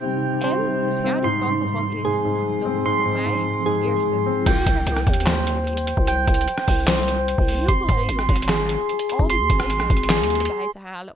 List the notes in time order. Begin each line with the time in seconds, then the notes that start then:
Already playing: C3 G3 C4 D#4 C5 G5
0.03 C3
0.44 C3 C5
0.64 C3
1.04 C4
1.24 G#2 F3 C4 C6
1.44 G#2
1.65 G#2
2.05 G#2 G#4
2.25 G#2
2.65 C4
2.85 G#2 C6
3.05 G#2
3.26 G#2
3.66 G#2 G#4
3.86 G#2
4.26 C4
4.46 C2 G5, kick, closed hi-hat, crash
4.66 C2, kick, closed hi-hat
4.87 C2, closed hi-hat
4.97 cross-stick
5.07 D#2, kick, closed hi-hat
5.13 closed hi-hat
5.20 closed hi-hat
5.26 C5, snare, clap, closed hi-hat
5.47 closed hi-hat
5.67 closed hi-hat
5.77 closed hi-hat
5.87 closed hi-hat
5.97 C2, kick
6.07 G5, closed hi-hat
6.27 C2, kick, closed hi-hat
6.34 closed hi-hat
6.41 closed hi-hat
6.48 closed hi-hat
6.58 cross-stick
6.68 C2, kick, open hi-hat
6.87 C5, snare, clap, closed hi-hat
6.93 closed hi-hat
6.98 closed hi-hat
7.03 closed hi-hat
7.08 closed hi-hat
7.28 closed hi-hat
7.38 C2, kick
7.48 open hi-hat
7.68 G#1 C6, kick, closed hi-hat
7.89 G#2, kick, closed hi-hat
8.09 G#1, closed hi-hat
8.19 cross-stick
8.29 G#1, kick, closed hi-hat
8.36 closed hi-hat
8.42 closed hi-hat
8.48 G#4, snare, clap, closed hi-hat
8.69 closed hi-hat
8.89 closed hi-hat
8.99 closed hi-hat
9.09 closed hi-hat
9.19 G#1, kick
9.30 C6, closed hi-hat
9.40 D#2
9.50 G#1, kick, closed hi-hat
9.60 cross-stick
9.70 closed hi-hat
9.80 A#1, cross-stick
9.90 G#1, kick, closed hi-hat
9.97 closed hi-hat
10.03 closed hi-hat
10.10 G#4, snare, clap, closed hi-hat
10.17 D#2, closed hi-hat
10.23 closed hi-hat
10.30 closed hi-hat
10.35 closed hi-hat
10.40 closed hi-hat
10.45 closed hi-hat